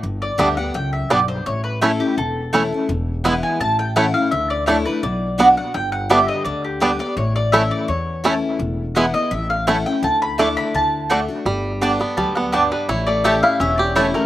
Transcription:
<<
  \new Staff \with { instrumentName = "Mandolin" } { \time 4/4 \key g \lydian \tempo 4 = 168 r8 d''8 e''8 fis''8 g''8 e''8 d''8 c''8 | cis''8 b'8 a'8 g'8 a'2 | r4. gis''8 a''8 g''8 fis''8 f''8 | e''8 d''8 cis''8 b'8 d''4. fis''8 |
g''8 fis''8 e''8 ees''8 d''8 g'8 b'8 d''8 | cis''8 d''8 e''8 d''8 cis''2 | r4 fis''8 ees''8 e''8 f''8 fis''8 g''8 | a''8 b''8 d'''8 b''8 a''4.~ a''16 r16 |
r2 a''8 fis''8 d''8 b'8 | cis''8 d''8 e''8 f''8 e''8 d''8 cis''8 bes'8 | }
  \new Staff \with { instrumentName = "Mandolin" } { \time 4/4 \key g \lydian r4 <b g' d'' a''>16 r4. r16 <b g' d'' a''>16 r8. | r4 <a e' cis'' a''>16 r4. r16 <a e' cis'' a''>16 r8. | r4 <b e' b' gis''>16 r4. r16 <a e' cis'' a''>16 r8. | r4 <a e' d'' a''>16 r4. r16 <b fis' d'' fis''>16 r8. |
r4 <b g' d'' a''>16 r4. r16 <b g' d'' a''>16 r8. | r4 <a e' cis'' a''>16 r4. r16 <a e' cis'' a''>16 r8. | r4 <b e' b' gis''>16 r4. r16 <a e' cis'' a''>16 r8. | r4 <a e' d'' a''>16 r4. r16 <a fis' d'' a''>16 r8. |
r4 <b g' d'' a''>16 r4. r16 <b g' d'' a''>16 r8. | r4 <a e' cis'' a''>16 r4. r16 <a e' cis'' a''>16 r8. | }
  \new Staff \with { instrumentName = "Five-string banjo" } { \time 4/4 \key g \lydian r4 <g b d'>8 r4. <g b d'>8 r8 | r4 <a cis' e'>8 r4. <a cis' e'>8 r8 | r4 <gis b e'>8 r4. <a cis' e'>8 r8 | r4 <a d'>8 r4. <b d'>8 r8 |
r4 <g b d'>8 r4. <g b d'>8 r8 | r4 <a cis' e'>8 r4. <a cis' e'>8 r8 | r4 <gis b e'>8 r4. <a cis' e'>8 r8 | r4 <a d'>8 r4. <a d'>8 r8 |
g4 d'8 b8 g8 b8 d'8 g8 | e'8 a8 g'8 e'8 cis'8 g'8 e'8 a8 | }
  \new Staff \with { instrumentName = "Steel-string acoustic guitar" } { \time 4/4 \key g \lydian << { r4 <d g b g'>8 <b g'>8 r2 | r4 <e a cis' e'>8 <cis' e'>8 r4 <e a cis' e'>8 <cis' e'>8 | r4 <e gis b e'>4 r4 <e a cis' e'>8 <cis' e'>8 | r4 <d a d' e'>8 <d' e'>8 r4 <d b d' fis'>8 <d' fis'>8 |
r4 <d g b g'>4 r4 <d g b g'>8 <b g'>8 | r4 <e a cis' e'>4 r4 <e a cis' e'>4 | r4 <e gis b e'>8 <b e'>8 r4 <e a cis' e'>8 <cis' e'>8 | r4 <d a d' e'>4 r4 <d a d' fis'>8 <d' fis'>8 |
r4 <d g b g'>8 <b g'>8 r2 | r4 <e a cis' e'>8 <cis' e'>8 r4 <e a cis' e'>8 <cis' e'>8 | } \\ { g,2 fis,4 g,4 | a,2 e,2 | e,2 a,2 | d2 b,2 |
g,2 d2 | a,2 e,2 | e,2 a,2 | d2 d2 |
g,2 fis4 g,4 | a,2 e,2 | } >> }
  \new Staff \with { instrumentName = "Upright bass" } { \clef bass \time 4/4 \key g \lydian g,,4 d,4 cis,4 b,,4 | a,,2 e,,2 | e,,2 a,,2 | d,2 b,,2 |
g,,2 d,2 | a,,2 e,2 | e,,2 a,,2 | d,2 d,2 |
g,,2 d,2 | a,,2 e,,2 | }
>>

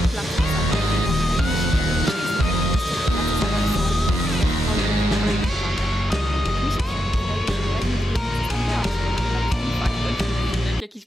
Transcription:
<<
  \new Staff \with { instrumentName = "Lead electric guitar" } { \time 4/4 \key ges \major \tempo 4 = 89 r8 des''8 ees''4 ges''4 f''8 ees''8~ | ees''2~ ees''8 r4. | des''8 des''8 ees''4 des''4. r8 | bes'8 aes'8 bes'8 bes'8 d''4. r8 | }
  \new Staff \with { instrumentName = "Distorted electric guitar" } { \clef bass \time 4/4 \key ges \major r8 <ees, ees>8 <aes, aes>8 ees,8 <f, f>8 <ees, ees>8 r8 <f, f>8 | r8 <ees, ees>8 <aes, aes>8 ees,8 <f, f>8 <ees, ees>8 <aes, aes>4 | r1 | r1 | }
  \new Staff \with { instrumentName = "Distorted electric guitar" } { \clef bass \time 4/4 \key ges \major r8 <ees, ees>8 <aes, aes>8 ees,8 <f, f>8 <ees, ees>8 r8 <f, f>8 | r8 <ees, ees>8 <aes, aes>8 ees,8 <f, f>8 <ees, ees>8 <aes, aes>4 | r1 | r1 | }
  \new Staff \with { instrumentName = "Fingered electric bass" } { \clef bass \time 4/4 \key ges \major r8 ees,,8 aes,,8 ees,,8 f,,8 ees,,8 r8 f,,8 | r8 ees,,8 aes,,8 ees,,8 f,,8 ees,,8 aes,,4 | ges,,8 ges,,8 des,8 ges,,8 ges,,4 ges,,8 ges,,8 | bes,,8 bes,,8 f,,8 bes,,8 bes,,4 bes,,8 bes,,8 | }
  \new DrumStaff \with { instrumentName = "Drums" } \drummode { \time 4/4 <hho bd>16 sn16 <hho bd>8 <hho sn>16 sn16 hho8 <hho bd>8 <hho bd>8 <hho sn>8 <hho bd>8 | <hho bd>16 sn16 <hho bd>8 <hho sn>8 hho8 <hho bd>8 <hho bd>8 sn8 sn16 sn16 | <cymc bd>8 cymr8 <cymr sn>8 cymr8 <bd cymr>8 <bd cymr>8 <cymr sn>8 cymr8 | <bd cymr>8 cymr16 sn16 <cymr sn>8 cymr8 <bd cymr>8 <bd cymr>8 <cymr sn>8 cymr8 | }
>>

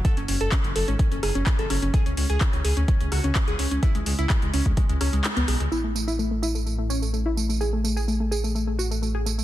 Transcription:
<<
  \new Staff \with { instrumentName = "Synth arpeggio sound" } { \time 4/4 \key a \major \tempo 4 = 127 a'16 cis'16 cis'16 a'16 cis'16 cis'16 a'16 cis'16 cis'16 cis'16 gis'16 cis'16 r16 a'16 cis'16 cis'16 | gis'16 cis'16 cis'16 gis'16 cis'16 cis'16 gis'16 cis'16 cis'16 cis'16 fis'16 cis'16 r16 gis'16 cis'16 cis'16 | e'16 gis16 gis16 e'16 gis16 gis16 cis'16 gis16 gis16 gis16 cis'16 gis16 gis16 b16 gis16 gis16 | e'16 a16 a16 e'16 a16 a16 e'16 a16 a16 a16 cis'16 a16 a16 e'16 a16 a16 |
gis'16 a16 a16 gis'16 a16 a16 gis'16 a16 a16 a16 fis'16 a16 a16 gis'16 a16 a16 | }
  \new Staff \with { instrumentName = "Detuned saw bass" } { \clef bass \time 4/4 \key a \major r16 fis,,16 fis,,16 fis,,16 r16 fis,,16 fis,,16 gis,,16 r16 fis,,16 fis,,16 fis,,16 r16 fis,,16 fis,,16 fis,,16 | r16 cis,16 cis,16 cis,16 r16 cis,16 cis,16 d,16 r16 cis,16 cis,16 cis,16 r16 cis,16 cis,16 cis,16 | r16 cis,16 cis,16 cis,16 r16 cis,16 cis,16 d,16 r16 cis,16 cis,16 cis,16 r16 cis,16 b,,16 cis,16 | a,,1~ |
a,,1 | }
  \new DrumStaff \with { instrumentName = "Drums" } \drummode { \time 4/4 <hh bd>16 hh16 hho16 hh16 <hc hh bd>16 hh16 hho16 hh16 <hh bd>16 hh16 <hho ss>16 hh16 <hc hh bd>16 hh16 <hho ss>16 hh16 | <hh bd>16 hh16 hho16 hh16 <hc hh bd>16 hh16 hho16 hh16 <hh bd>16 hh16 <hho ss>16 hh16 <hc hh bd>16 hh16 hho16 hh16 | <hh bd>16 hh16 hho16 hh16 <hc hh bd>16 hh16 hho16 <hh bd>16 <hh bd>16 hh16 <hho ss>16 hh16 <hc hh>16 hh16 <hho ss>16 hh16 | tamb8 tamb16 tamb16 tamb8 tamb16 tamb16 tamb8 tamb16 tamb16 tamb8 tamb16 tamb16 |
tamb8 tamb16 tamb16 tamb8 tamb16 tamb16 tamb8 tamb16 tamb16 tamb8 tamb16 tamb16 | }
>>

